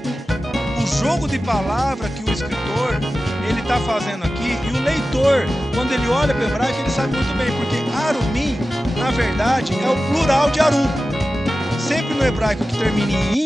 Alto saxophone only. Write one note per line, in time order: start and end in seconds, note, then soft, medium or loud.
0.30 0.36 B4 loud
0.44 0.53 D#5 loud
0.54 0.93 C#5 loud
0.92 1.03 D#5 medium
1.04 1.15 B4 medium
2.28 2.33 G#4 loud
2.40 2.45 B4 loud
2.52 2.87 A#4 loud
2.92 2.96 B4 loud
3.02 3.08 G#4 medium
3.16 3.61 A#4 medium
3.65 3.98 G#4 medium
4.00 4.11 F#4 medium
4.26 4.61 F4 medium
4.64 4.69 G#4 medium
4.74 5.15 A#4 loud
5.14 5.24 G#4 medium
5.24 5.70 G#4 medium
5.74 6.26 A#4 loud
6.25 6.47 B4 loud
6.48 6.54 B4 medium
6.63 6.95 C#5 loud
6.99 7.05 B4 medium
7.14 7.50 A#4 loud
7.48 7.97 G#4 loud
7.98 8.43 F4 medium
8.71 8.82 F4 medium
8.96 9.02 G#4 medium
9.10 9.56 A#4 medium
9.72 10.18 C#5 loud
10.23 10.45 D#5 loud
10.47 10.53 D#5 loud
10.61 10.94 F5 loud
10.98 11.10 D#5 medium
11.13 11.45 C#5 loud
11.48 11.94 A#4 loud
12.00 12.45 G#4 medium
12.73 12.96 G#4 medium
13.00 13.06 A#4 medium
13.13 13.34 C#5 medium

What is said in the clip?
o, o jogo de palavra que o escritor ele está fazendo aqui, e o leitor, quando ele olha para o hebraico, ele sabe muito bem, porque arumim, na verdade, é o plural de arum. Sempre no hebraico que termina em